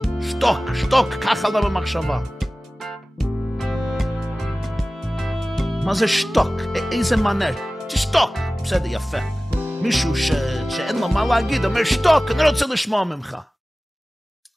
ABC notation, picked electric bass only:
X:1
M:4/4
L:1/16
Q:"Swing 16ths" 1/4=76
K:C
V:1 name="Picked electric bass" clef=bass
D,,3 B,,, C,,2 z2 D,,2 B,,, z4 z | A,,,2 G,,,2 A,,,2 G,,,2 z A,,, G,,,2 A,,,2 z2 | F,,,3 E,,, F,,,2 z2 G,,, z E,,, F,,, C,,2 G,,,2 | z2 C,,2 G,,,2 z2 C,,2 B,,, z G,,,2 C,,2 |]